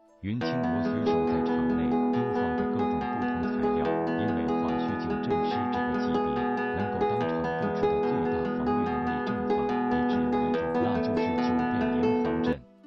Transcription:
0, 0, Header, 1, 2, 480
1, 0, Start_track
1, 0, Key_signature, 4, "major"
1, 0, Tempo, 863309
1, 228, Time_signature, 4, 2, 24, 8
1, 2144, Tempo, 835655
1, 6464, Tempo, 875912
1, 7095, End_track
2, 0, Start_track
2, 0, Title_t, "Nylon-string guitar"
2, 0, Program_c, 0, 24
2, 229, Note_on_c, 0, 40, 50
2, 353, Note_on_c, 0, 59, 40
2, 471, Note_on_c, 0, 56, 36
2, 592, Note_on_c, 0, 68, 42
2, 708, Note_on_c, 0, 47, 37
2, 818, Note_off_c, 0, 59, 0
2, 825, Note_on_c, 0, 59, 36
2, 935, Note_off_c, 0, 56, 0
2, 942, Note_on_c, 0, 56, 35
2, 1057, Note_off_c, 0, 68, 0
2, 1064, Note_on_c, 0, 68, 33
2, 1168, Note_off_c, 0, 40, 0
2, 1179, Note_off_c, 0, 47, 0
2, 1186, Note_on_c, 0, 47, 32
2, 1302, Note_off_c, 0, 59, 0
2, 1308, Note_on_c, 0, 59, 37
2, 1426, Note_off_c, 0, 56, 0
2, 1433, Note_on_c, 0, 56, 42
2, 1544, Note_off_c, 0, 68, 0
2, 1551, Note_on_c, 0, 68, 43
2, 1666, Note_off_c, 0, 47, 0
2, 1673, Note_on_c, 0, 47, 39
2, 1782, Note_off_c, 0, 59, 0
2, 1788, Note_on_c, 0, 59, 42
2, 1901, Note_off_c, 0, 56, 0
2, 1908, Note_on_c, 0, 56, 40
2, 2012, Note_off_c, 0, 68, 0
2, 2019, Note_on_c, 0, 68, 42
2, 2140, Note_on_c, 0, 40, 53
2, 2259, Note_off_c, 0, 59, 0
2, 2266, Note_on_c, 0, 59, 44
2, 2380, Note_off_c, 0, 56, 0
2, 2385, Note_off_c, 0, 47, 0
2, 2387, Note_on_c, 0, 56, 36
2, 2497, Note_off_c, 0, 68, 0
2, 2503, Note_on_c, 0, 68, 46
2, 2619, Note_on_c, 0, 47, 43
2, 2727, Note_off_c, 0, 59, 0
2, 2733, Note_on_c, 0, 59, 34
2, 2851, Note_off_c, 0, 56, 0
2, 2858, Note_on_c, 0, 56, 39
2, 2968, Note_off_c, 0, 68, 0
2, 2975, Note_on_c, 0, 68, 45
2, 3082, Note_off_c, 0, 40, 0
2, 3087, Note_off_c, 0, 47, 0
2, 3094, Note_on_c, 0, 47, 43
2, 3218, Note_off_c, 0, 59, 0
2, 3225, Note_on_c, 0, 59, 42
2, 3336, Note_off_c, 0, 56, 0
2, 3343, Note_on_c, 0, 56, 45
2, 3451, Note_off_c, 0, 68, 0
2, 3458, Note_on_c, 0, 68, 52
2, 3576, Note_off_c, 0, 47, 0
2, 3583, Note_on_c, 0, 47, 43
2, 3697, Note_off_c, 0, 59, 0
2, 3704, Note_on_c, 0, 59, 45
2, 3824, Note_off_c, 0, 56, 0
2, 3831, Note_on_c, 0, 56, 39
2, 3947, Note_off_c, 0, 68, 0
2, 3954, Note_on_c, 0, 68, 45
2, 4062, Note_off_c, 0, 47, 0
2, 4063, Note_off_c, 0, 59, 0
2, 4067, Note_off_c, 0, 56, 0
2, 4068, Note_on_c, 0, 40, 54
2, 4069, Note_off_c, 0, 68, 0
2, 4202, Note_on_c, 0, 59, 46
2, 4308, Note_on_c, 0, 56, 45
2, 4426, Note_on_c, 0, 68, 52
2, 4542, Note_on_c, 0, 47, 42
2, 4661, Note_off_c, 0, 59, 0
2, 4668, Note_on_c, 0, 59, 42
2, 4775, Note_off_c, 0, 56, 0
2, 4781, Note_on_c, 0, 56, 46
2, 4899, Note_off_c, 0, 68, 0
2, 4906, Note_on_c, 0, 68, 44
2, 5004, Note_off_c, 0, 40, 0
2, 5012, Note_off_c, 0, 47, 0
2, 5019, Note_on_c, 0, 47, 41
2, 5129, Note_off_c, 0, 59, 0
2, 5136, Note_on_c, 0, 59, 43
2, 5246, Note_off_c, 0, 56, 0
2, 5253, Note_on_c, 0, 56, 50
2, 5377, Note_off_c, 0, 68, 0
2, 5384, Note_on_c, 0, 68, 54
2, 5487, Note_off_c, 0, 47, 0
2, 5494, Note_on_c, 0, 47, 49
2, 5616, Note_off_c, 0, 59, 0
2, 5623, Note_on_c, 0, 59, 52
2, 5733, Note_off_c, 0, 56, 0
2, 5740, Note_on_c, 0, 56, 47
2, 5852, Note_off_c, 0, 68, 0
2, 5859, Note_on_c, 0, 68, 53
2, 5975, Note_off_c, 0, 47, 0
2, 5980, Note_off_c, 0, 56, 0
2, 5980, Note_off_c, 0, 59, 0
2, 5980, Note_off_c, 0, 68, 0
2, 5981, Note_on_c, 0, 40, 65
2, 6101, Note_on_c, 0, 59, 50
2, 6218, Note_on_c, 0, 57, 48
2, 6344, Note_on_c, 0, 69, 64
2, 6465, Note_on_c, 0, 47, 56
2, 6572, Note_off_c, 0, 59, 0
2, 6579, Note_on_c, 0, 59, 49
2, 6693, Note_off_c, 0, 57, 0
2, 6699, Note_on_c, 0, 57, 53
2, 6814, Note_off_c, 0, 69, 0
2, 6821, Note_on_c, 0, 69, 51
2, 6918, Note_off_c, 0, 40, 0
2, 6940, Note_on_c, 0, 40, 49
2, 7053, Note_off_c, 0, 59, 0
2, 7060, Note_on_c, 0, 59, 47
2, 7095, Note_off_c, 0, 40, 0
2, 7095, Note_off_c, 0, 47, 0
2, 7095, Note_off_c, 0, 57, 0
2, 7095, Note_off_c, 0, 59, 0
2, 7095, Note_off_c, 0, 69, 0
2, 7095, End_track
0, 0, End_of_file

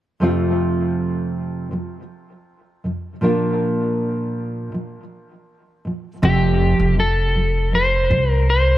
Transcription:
0, 0, Header, 1, 4, 480
1, 0, Start_track
1, 0, Key_signature, -1, "major"
1, 0, Tempo, 751880
1, 137, Time_signature, 4, 2, 24, 8
1, 5604, End_track
2, 0, Start_track
2, 0, Title_t, "Electric slide guitar"
2, 0, Program_c, 0, 29
2, 3990, Note_on_c, 0, 67, 76
2, 4437, Note_off_c, 0, 67, 0
2, 4467, Note_on_c, 0, 69, 72
2, 4945, Note_off_c, 0, 69, 0
2, 4947, Note_on_c, 0, 72, 85
2, 5305, Note_off_c, 0, 72, 0
2, 5305, Note_on_c, 0, 70, 85
2, 5418, Note_off_c, 0, 70, 0
2, 5426, Note_on_c, 0, 72, 82
2, 5604, Note_off_c, 0, 72, 0
2, 5604, End_track
3, 0, Start_track
3, 0, Title_t, "Nylon-string guitar"
3, 0, Program_c, 1, 24
3, 127, Note_on_c, 1, 41, 66
3, 133, Note_on_c, 1, 48, 67
3, 137, Note_on_c, 1, 53, 68
3, 142, Note_on_c, 1, 57, 71
3, 146, Note_on_c, 1, 60, 74
3, 150, Note_on_c, 1, 65, 74
3, 1083, Note_off_c, 1, 41, 0
3, 1091, Note_off_c, 1, 48, 0
3, 1091, Note_on_c, 1, 41, 48
3, 1099, Note_on_c, 1, 48, 46
3, 1101, Note_off_c, 1, 57, 0
3, 1102, Note_off_c, 1, 53, 0
3, 1103, Note_off_c, 1, 60, 0
3, 1104, Note_on_c, 1, 53, 51
3, 1287, Note_off_c, 1, 41, 0
3, 1291, Note_off_c, 1, 48, 0
3, 1294, Note_off_c, 1, 53, 0
3, 1613, Note_off_c, 1, 65, 0
3, 1813, Note_on_c, 1, 41, 40
3, 1820, Note_on_c, 1, 48, 43
3, 1827, Note_on_c, 1, 53, 44
3, 2008, Note_off_c, 1, 41, 0
3, 2012, Note_off_c, 1, 48, 0
3, 2015, Note_off_c, 1, 53, 0
3, 2049, Note_on_c, 1, 46, 62
3, 2054, Note_on_c, 1, 53, 67
3, 2061, Note_on_c, 1, 58, 75
3, 2066, Note_on_c, 1, 62, 76
3, 2070, Note_on_c, 1, 65, 72
3, 3005, Note_off_c, 1, 46, 0
3, 3013, Note_on_c, 1, 46, 48
3, 3020, Note_off_c, 1, 58, 0
3, 3022, Note_off_c, 1, 62, 0
3, 3026, Note_off_c, 1, 53, 0
3, 3029, Note_on_c, 1, 53, 54
3, 3208, Note_off_c, 1, 46, 0
3, 3215, Note_off_c, 1, 53, 0
3, 3535, Note_off_c, 1, 65, 0
3, 3734, Note_on_c, 1, 46, 45
3, 3747, Note_on_c, 1, 53, 45
3, 3928, Note_off_c, 1, 46, 0
3, 3934, Note_off_c, 1, 53, 0
3, 3972, Note_on_c, 1, 41, 68
3, 3974, Note_on_c, 1, 48, 69
3, 3975, Note_on_c, 1, 53, 68
3, 3979, Note_on_c, 1, 57, 66
3, 3980, Note_on_c, 1, 60, 73
3, 3982, Note_on_c, 1, 65, 74
3, 4440, Note_off_c, 1, 41, 0
3, 4448, Note_off_c, 1, 48, 0
3, 4448, Note_on_c, 1, 41, 47
3, 4456, Note_on_c, 1, 48, 52
3, 4457, Note_off_c, 1, 57, 0
3, 4458, Note_off_c, 1, 60, 0
3, 4459, Note_off_c, 1, 53, 0
3, 4462, Note_on_c, 1, 53, 59
3, 4644, Note_off_c, 1, 41, 0
3, 4648, Note_off_c, 1, 48, 0
3, 4651, Note_off_c, 1, 53, 0
3, 4689, Note_on_c, 1, 41, 40
3, 4697, Note_on_c, 1, 48, 47
3, 4703, Note_on_c, 1, 53, 47
3, 4884, Note_off_c, 1, 41, 0
3, 4888, Note_off_c, 1, 48, 0
3, 4891, Note_off_c, 1, 53, 0
3, 4928, Note_on_c, 1, 41, 48
3, 4936, Note_on_c, 1, 48, 47
3, 4942, Note_on_c, 1, 53, 48
3, 5123, Note_off_c, 1, 41, 0
3, 5127, Note_off_c, 1, 48, 0
3, 5131, Note_off_c, 1, 53, 0
3, 5167, Note_on_c, 1, 41, 40
3, 5174, Note_on_c, 1, 48, 40
3, 5182, Note_on_c, 1, 53, 45
3, 5362, Note_off_c, 1, 41, 0
3, 5366, Note_off_c, 1, 48, 0
3, 5370, Note_off_c, 1, 53, 0
3, 5604, Note_off_c, 1, 65, 0
3, 5604, End_track
4, 0, Start_track
4, 0, Title_t, "Upright bass"
4, 0, Program_c, 2, 32
4, 3976, Note_on_c, 2, 29, 92
4, 4311, Note_off_c, 2, 29, 0
4, 4338, Note_on_c, 2, 29, 78
4, 5150, Note_off_c, 2, 29, 0
4, 5175, Note_on_c, 2, 36, 73
4, 5604, Note_off_c, 2, 36, 0
4, 5604, End_track
0, 0, End_of_file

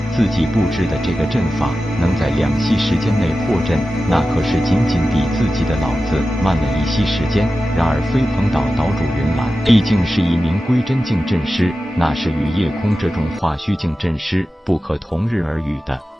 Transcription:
0, 0, Header, 1, 5, 480
1, 0, Start_track
1, 0, Tempo, 500000
1, 12852, End_track
2, 0, Start_track
2, 0, Title_t, "Ambient pad"
2, 0, Program_c, 0, 92
2, 0, Note_on_c, 0, 76, 75
2, 9759, Note_on_c, 0, 71, 76
2, 9800, Note_off_c, 0, 76, 0
2, 12852, Note_off_c, 0, 71, 0
2, 12852, End_track
3, 0, Start_track
3, 0, Title_t, "Cello section"
3, 0, Program_c, 1, 48
3, 0, Note_on_c, 1, 57, 79
3, 0, Note_on_c, 1, 59, 73
3, 0, Note_on_c, 1, 62, 62
3, 12852, Note_off_c, 1, 57, 0
3, 12852, Note_off_c, 1, 59, 0
3, 12852, Note_off_c, 1, 62, 0
3, 12852, End_track
4, 0, Start_track
4, 0, Title_t, "Church bells"
4, 0, Program_c, 2, 14
4, 3936, Note_on_c, 2, 59, 55
4, 9331, Note_off_c, 2, 59, 0
4, 12852, End_track
5, 0, Start_track
5, 0, Title_t, "Synth drone"
5, 0, Program_c, 3, 95
5, 0, Note_on_c, 3, 33, 76
5, 0, Note_on_c, 3, 45, 75
5, 9762, Note_off_c, 3, 33, 0
5, 9770, Note_off_c, 3, 45, 0
5, 9773, Note_on_c, 3, 33, 75
5, 9782, Note_on_c, 3, 45, 75
5, 12852, Note_off_c, 3, 33, 0
5, 12852, Note_off_c, 3, 45, 0
5, 12852, End_track
0, 0, End_of_file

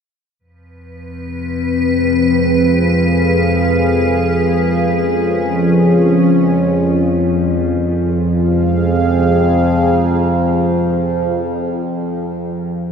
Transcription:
0, 0, Header, 1, 4, 480
1, 0, Start_track
1, 0, Tempo, 500000
1, 12401, End_track
2, 0, Start_track
2, 0, Title_t, "Ambient pad"
2, 0, Program_c, 0, 92
2, 378, Note_on_c, 0, 71, 78
2, 7484, Note_off_c, 0, 71, 0
2, 12401, End_track
3, 0, Start_track
3, 0, Title_t, "Analog synth pad"
3, 0, Program_c, 1, 89
3, 399, Note_on_c, 1, 60, 66
3, 849, Note_on_c, 1, 68, 79
3, 1994, Note_on_c, 1, 77, 76
3, 3928, Note_on_c, 1, 53, 77
3, 3932, Note_off_c, 1, 60, 0
3, 4361, Note_on_c, 1, 61, 78
3, 7469, Note_off_c, 1, 53, 0
3, 7469, Note_off_c, 1, 61, 0
3, 7475, Note_on_c, 1, 60, 73
3, 7476, Note_off_c, 1, 77, 0
3, 7477, Note_off_c, 1, 68, 0
3, 7614, Note_on_c, 1, 68, 70
3, 7737, Note_on_c, 1, 77, 70
3, 11742, Note_off_c, 1, 77, 0
3, 11745, Note_off_c, 1, 60, 0
3, 11747, Note_off_c, 1, 68, 0
3, 12401, End_track
4, 0, Start_track
4, 0, Title_t, "Synth drone"
4, 0, Program_c, 2, 95
4, 377, Note_on_c, 2, 53, 66
4, 383, Note_on_c, 2, 41, 64
4, 7450, Note_off_c, 2, 53, 0
4, 7452, Note_off_c, 2, 41, 0
4, 7461, Note_on_c, 2, 53, 70
4, 7464, Note_on_c, 2, 41, 71
4, 11826, Note_off_c, 2, 53, 0
4, 11827, Note_off_c, 2, 41, 0
4, 12401, End_track
0, 0, End_of_file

